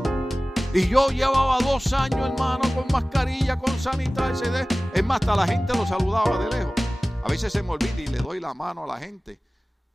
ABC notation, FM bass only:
X:1
M:4/4
L:1/8
Q:1/4=116
K:Fdor
V:1 name="FM bass" clef=bass
F,,, F,,, F,,, F,,, F,,, F,,, F,,, F,,, | E,, E,, E,, E,, E,, E,, E,, E,, | F,, F,, F,, F,, F,, F,, F,, F,, | B,,, B,,, B,,, B,,, B,,, B,,, B,,, B,,, |]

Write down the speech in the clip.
Y yo llevaba dos años, hermano, con mascarilla, con sanitario. Es más, hasta la gente lo saludaba de lejos. A veces se me olvida y le doy la mano a la gente.